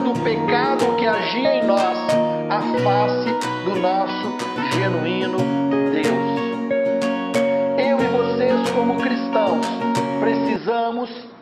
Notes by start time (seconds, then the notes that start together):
Already playing: A#4
0.00 F#3 A#3 C#4
0.15 F#2 D#3 F3 A#3 D#4 A#4
0.48 G#4 D#5
0.64 F3 A#3 D#4 A#4
0.80 F#2 D#3 F3 A#3 D#4 A#4, clap
1.13 F3 A#3 D#4 A#4 C#5
1.45 D#5
1.62 F3 A#3 D#4 A#4
1.78 F3 A#3 D#4 A#4 C#5, clap
2.09 F#2 D#3 F3 A#3 D#4 D#5, clap
2.13 A#4
2.61 F3 A#3 D#4 A#4
2.74 B2 B4
2.78 F#3 B3 D#4 B4
3.26 B3 D#4 A#4 B4
3.42 B2 F#3 B3 D#4 B4, clap
3.74 F#3 B3 D#4 B4 C#5
4.09 B4
4.23 B3 D#4 B4
4.40 F#3 B3 D#4 B4, clap
4.56 B3 D#4 B4
4.72 B2 F#3 B3 D#4 B4, clap
5.21 B3 D#4 B4
5.38 F#2 C#3 F#3 A#3 C#4 A#4
5.71 G#4 D#5
5.86 F#3 A#3 C#4 A#4
6.03 F#2 C#3 F#3 A#3 C#4 A#4, clap
6.36 F#3 A#3 C#4 A#4 C#5
6.52 F#3 A#3 C#4 A#4
6.71 C#5
6.85 F#3 A#3 C#4 A#4
7.01 F#3 A#3 C#4 A#4 C#5, clap
7.34 F#2 C#3 F#3 A#3 C#4 A#4 C#5, clap
7.82 F#3 A#3 C#4 A#4
7.99 F#2 C#3 F#3 A#3 C#4 A#4
8.48 F#3 A#3 C#4 G#4 A#4
8.64 F#2 C#3 F#3 A#3 C#4 A#4, clap
8.98 F#3 A#3 C#4 A#4 C#5
9.33 A#4
9.47 F#3 A#3 C#4 A#4
9.63 F#3 A#3 C#4 A#4, clap
9.80 F#3 A#3 C#4 A#4
9.95 F#2 C#3 F#3 A#3 C#4 A#4, clap
10.45 F#3 A#3 C#4 A#4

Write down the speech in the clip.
do pecado que agia em nós a face do nosso genuíno Deus. Eu e vocês, como cristãos, precisamos